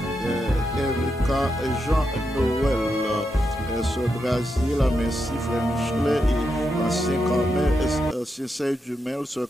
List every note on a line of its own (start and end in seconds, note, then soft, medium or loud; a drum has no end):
0.00 0.08 F#1 medium
0.00 0.10 F#2 medium
0.00 0.10 A3 medium
0.00 0.49 C#4 medium
0.00 0.10 C#4 medium
0.00 0.49 F#4 medium
0.00 0.49 A4 medium
0.00 0.50 A4 medium
0.00 0.49 C#5 medium
0.00 0.48 A5 loud
0.24 0.33 F#1 medium
0.24 0.34 F#2 medium
0.24 0.32 A3 medium
0.24 0.32 C#4 medium
0.24 0.35 C#4 medium
0.24 0.34 F#4 medium
0.48 0.56 E1 medium
0.48 0.57 E2 medium
0.48 0.57 B3 medium
0.48 1.91 B3 medium
0.48 0.57 E4 medium
0.48 4.07 E4 medium
0.48 1.20 G#4 medium
0.48 1.91 B4 medium
0.48 4.07 E5 medium
0.48 1.17 G#5 medium
0.48 taiko medium
0.72 0.80 E1 medium
0.72 0.82 E2 medium
0.72 0.80 B3 medium
0.72 0.80 E4 medium
0.95 1.03 E1 medium
0.95 1.04 E2 medium
0.95 1.03 B3 medium
0.95 1.04 E4 medium
0.99 1.07 B3 medium
0.99 1.07 E4 medium
1.19 1.27 E1 medium
1.19 1.28 E2 medium
1.19 1.28 B3 medium
1.19 1.27 E4 medium
1.19 1.90 G#4 medium
1.19 1.89 G#5 loud
1.19 taiko medium
1.43 1.51 E1 medium
1.43 1.52 E2 medium
1.43 1.51 B3 medium
1.43 1.51 E4 medium
1.67 1.75 E1 medium
1.67 1.76 E2 medium
1.67 1.76 B3 medium
1.67 1.77 B3 medium
1.67 1.75 E4 medium
1.67 1.77 E4 medium
1.90 1.98 A1 medium
1.90 1.99 A2 medium
1.90 1.98 A3 medium
1.90 3.34 C#4 medium
1.90 1.98 E4 medium
1.90 3.34 A4 medium
1.90 2.40 A4 medium
1.90 2.38 A5 medium
1.90 taiko medium
2.15 2.23 A1 medium
2.15 2.23 A2 medium
2.15 2.23 A3 medium
2.15 2.23 E4 medium
2.38 2.46 A1 medium
2.38 2.47 A2 medium
2.38 2.46 A3 medium
2.38 2.47 A3 medium
2.38 2.46 E4 medium
2.38 2.47 E4 medium
2.38 2.63 B4 medium
2.38 2.62 B5 medium
2.38 taiko low medium
2.62 2.71 A1 medium
2.62 2.71 A2 medium
2.62 2.70 A3 medium
2.62 2.70 E4 medium
2.62 3.33 C#5 medium
2.62 3.32 C#6 medium
2.62 taiko medium
2.86 2.94 A1 medium
2.86 2.95 A2 medium
2.86 2.94 A3 medium
2.86 2.94 E4 medium
3.10 3.18 A1 medium
3.10 3.18 A2 medium
3.10 3.18 A3 medium
3.10 3.19 A3 medium
3.10 3.18 E4 soft
3.10 3.20 E4 medium
3.34 3.42 E1 medium
3.34 3.42 E2 medium
3.34 3.42 G#3 medium
3.34 4.07 B3 medium
3.34 3.43 E4 medium
3.34 4.07 G#4 medium
3.34 4.56 G#4 medium
3.34 4.06 G#5 medium
3.34 taiko medium
3.34 reverse cymbal medium
3.58 3.66 E1 medium
3.58 3.67 E2 medium
3.58 3.67 G#3 medium
3.58 3.66 E4 soft
3.82 3.90 E1 soft
3.82 3.90 E2 medium
3.82 3.91 G#3 soft
3.82 3.92 G#3 medium
3.82 3.91 E4 medium
3.82 taiko low medium
4.06 4.14 A#1 medium
4.06 4.14 A#2 medium
4.06 4.16 G#3 soft
4.06 4.57 A#3 medium
4.06 4.16 D4 soft
4.06 4.56 F4 medium
4.06 4.81 F4 medium
4.06 4.56 D5 medium
4.06 4.80 F5 medium
4.06 taiko mid medium
4.30 4.38 A#1 soft
4.30 4.39 A#2 medium
4.30 4.40 G#3 soft
4.30 4.40 D4 soft
4.30 taiko mid medium
4.55 4.64 A#1 soft
4.55 4.63 A#2 soft
4.55 4.64 G#3 soft
4.55 4.65 G#3 medium
4.55 4.64 D4 soft
4.55 4.65 D4 medium
4.55 taiko low medium
4.80 8.12 D#2 medium
4.80 6.19 A#2 medium
4.80 5.48 D#3 medium
4.80 6.19 A#3 medium
4.80 8.12 D#4 medium
4.80 8.12 F#4 medium
4.80 5.02 A#4 medium
4.80 5.02 D#5 medium
4.80 8.12 D#5 medium
4.80 5.03 A#5 medium
4.80 taiko medium
4.80 impact medium
5.04 5.27 A#4 medium
5.04 5.26 D#5 medium
5.04 5.28 F#5 medium
5.27 5.51 A#4 medium
5.27 5.50 D#5 medium
5.27 5.52 A#5 medium
5.52 5.75 A#4 medium
5.52 5.75 D#5 medium
5.52 5.76 F#5 medium
5.76 5.98 A#4 medium
5.76 5.98 D#5 medium
5.76 5.98 A#5 medium
5.99 6.23 A#4 medium
5.99 6.23 D#5 medium
5.99 6.23 F#5 medium
5.99 taiko low-mid soft
6.23 6.71 D#3 medium
6.23 6.71 D#4 medium
6.23 6.70 D#4 medium
6.23 6.47 A#4 medium
6.23 6.46 D#5 medium
6.23 6.47 A#5 medium
6.23 taiko medium
6.46 6.71 A#4 medium
6.46 6.71 D#5 medium
6.46 6.71 F#5 medium
6.69 6.94 F3 medium
6.69 6.94 F4 medium
6.69 6.95 F4 medium
6.69 6.94 A#4 medium
6.69 6.93 D#5 medium
6.69 6.93 A#5 medium
6.94 7.66 F#3 medium
6.94 7.66 F#4 loud
6.94 7.65 F#4 medium
6.94 7.17 A#4 medium
6.94 7.18 D#5 medium
6.94 7.18 F#5 medium
7.18 7.42 A#4 medium
7.18 7.42 D#5 medium
7.18 7.42 A#5 medium
7.42 7.65 A#4 medium
7.42 7.65 D#5 medium
7.42 7.66 F#5 medium
7.42 taiko low-mid medium
7.65 8.12 D#3 medium
7.65 8.12 D#4 loud
7.65 8.12 D#4 medium
7.65 7.88 A#4 medium
7.65 7.88 D#5 medium
7.65 7.87 A#5 medium
7.65 taiko medium
7.89 8.12 A#4 medium
7.89 8.12 D#5 medium
7.89 8.12 F#5 medium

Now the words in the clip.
euh, Erika Jean-Noël, euh, Sœur Brasier, la merci, frère Michelet et ancien Carmel, euh, ancien Serge Dumel, Sœur